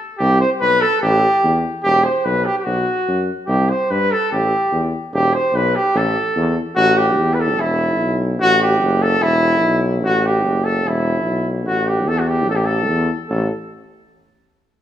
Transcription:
0.17 C2 G4
0.40 C5
0.60 B1 B4
0.81 A4
1.02 A1 G4
1.44 E2
1.83 E1 G4
2.04 C5
2.25 B1 B4
2.45 G4
2.58 G4
2.64 B1 F#4
3.08 F#2
3.46 C2 G4
3.70 C5
3.90 G2 B4
4.12 A4
4.32 A1 G4
4.72 E2
5.13 E1 G4
5.34 C5
5.53 B1 B4
5.75 G4
5.94 A1 A4
6.36 E2
6.75 A1 F#4
6.97 G4
7.18 E2
7.34 B4
7.40 A4
7.58 E1 E4
7.99 B1
8.40 A1 F#4
8.62 G4
8.81 F#1
9.02 A4
9.21 E1 E4
9.63 B1
10.04 A1 F#4
10.26 G4
10.45 F#1
10.64 A4
10.84 E1 E4
11.25 B1
11.66 A1 F#4
11.87 G4
12.06 E2 A4
12.19 F#4
12.28 G4
12.48 A1 A4
12.56 G4
12.65 A4
12.88 E2
13.29 A1 A4

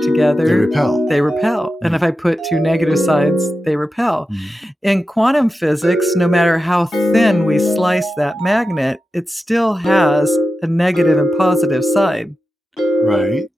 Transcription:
Already playing: B3 D#4
0.00 F#4 A#4
0.71 F#4 D#5
1.07 F#5
1.28 F#4 D#5
2.38 G#4 F5
2.53 F4 D5
2.75 D4 B4
2.90 F#3 C#4 F4 G#4 A#4 B4
2.98 C5
5.82 F4 F#4 G#4 A#4 C#5
6.92 G#3 D#4 F#4 A#4 C5
7.28 G#3 D#4 F#4 A#4 C5
7.66 D#5
8.02 G#5
8.39 A#5
9.84 D#4 F4 G#4 C5
10.94 D#4 F4 G#4 C5
12.77 D#4 F4 G#4 C5

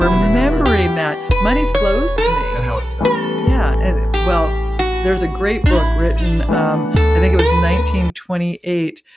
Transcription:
Already playing: E3 G3
0.00 E1 B3 C#4 E4 F#5
0.64 E2 G4
1.29 E1 B4
1.75 C#5
2.18 B4
2.60 B1
2.82 A4
3.00 E3 A3 B3
3.05 G3 C#4 A4
3.47 A1
4.14 G4
4.79 F#4
5.64 A1 E4
6.25 D4
6.48 E3 A3 B3
6.53 D4 F#5
6.94 D2 A4
7.39 B4
8.03 A4

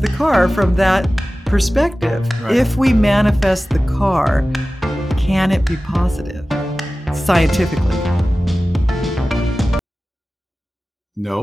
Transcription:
Already playing: C2 F4 C5
0.06 finger snap
0.34 A#1 A#3 D4 F4 D5
0.62 A#1, kick
1.04 kick
1.18 finger snap
1.46 A#1, kick
2.02 A#2
2.31 finger snap
2.59 A#1
2.86 C2 A#3 F4 G4 C5, kick
3.29 kick
3.42 finger snap
3.71 C2, kick
4.27 C3, kick
4.55 finger snap
4.82 D2 A3 D4 F4 C5
5.11 D2, kick
5.53 kick
5.67 finger snap
5.95 D2, kick
6.50 D3 A3 D4 F4 C5
6.79 finger snap
7.07 D2
7.35 F2 A3 E4 F4 C5, kick, snare, crash
7.49 A3 E4 F4 C5
7.77 F2, kick
7.91 A3 E4 F4 C5, snare
8.05 F2
8.19 kick
8.47 snare
8.75 C2, kick
8.89 A3 E4 F4 A4
9.03 snare
9.17 C2
9.31 A#1 A#3 D4 F4 D5
9.59 A#1, kick, snare, closed hi-hat
9.73 A#3 D4 F4 D5

